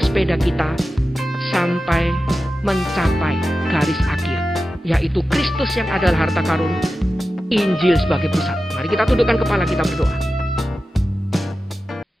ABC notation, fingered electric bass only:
X:1
M:4/4
L:1/16
Q:1/4=80
K:F
V:1 name="Fingered electric bass" clef=bass
C,,4 z C,4- C, C,,6 | F,,4- F,, F,,4 z C,,6 | ^F,,4 z ^F,4- F, F,,6 | C,,4- C,, C,,4 z G,,6 |]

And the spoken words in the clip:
sepeda kita sampai mencapai garis akhir. Yaitu Kristus yang adalah harta karun, Injil sebagai pusat. Mari kita tundukkan kepala kita berdoa.